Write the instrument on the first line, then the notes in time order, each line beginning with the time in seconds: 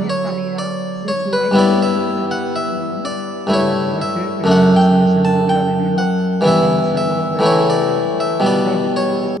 harpsichord
Already playing: D3 F#3 B3 F#4
0.10 C#5
0.58 D5
1.08 C#5
1.33 B4
1.51 G2 G3 B3 E4
1.58 D5
1.82 E5
2.31 F#5
2.56 E5
3.05 D5
3.47 G2 A3 E4
3.54 C#5
4.02 E5
4.44 F#2 A3 D4
4.51 F#5
4.76 G5
5.25 A5
5.49 G5
5.98 F#5
6.41 G2 E3 B3 E4
6.48 E5
6.97 E5
7.39 A2 E3 A3 E4
7.46 C#5
7.70 D5
8.20 E5
8.40 B2 G3 B3
8.46 D5
8.96 C#5